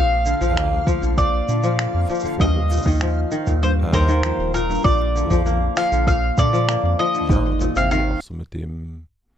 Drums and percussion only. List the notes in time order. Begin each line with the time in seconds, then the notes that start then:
0.26 shaker
0.42 shaker
0.57 finger snap, shaker
0.87 kick, shaker
1.03 shaker
1.18 kick, shaker
1.49 shaker
1.63 shaker
1.79 finger snap, shaker
2.09 shaker
2.15 shaker
2.20 shaker
2.25 shaker
2.40 kick, shaker
2.72 shaker
2.77 shaker
2.82 kick, shaker
2.87 shaker
2.91 shaker
2.97 shaker
2.98 finger snap, shaker
3.02 shaker
3.10 shaker
3.14 shaker
3.32 shaker
3.47 kick, shaker
3.63 shaker
3.93 kick, shaker
4.08 shaker
4.23 finger snap, shaker
4.55 shaker
4.71 shaker
4.74 shaker
4.78 shaker
4.82 kick, shaker
4.86 shaker
4.90 shaker
4.93 shaker
4.97 shaker
5.16 shaker
5.31 kick, shaker
5.46 shaker
5.77 finger snap, shaker
5.92 shaker
6.07 kick, shaker
6.38 kick, shaker
6.54 shaker
6.69 finger snap, shaker
7.14 shaker
7.29 kick, shaker
7.61 shaker
7.76 shaker
7.91 shaker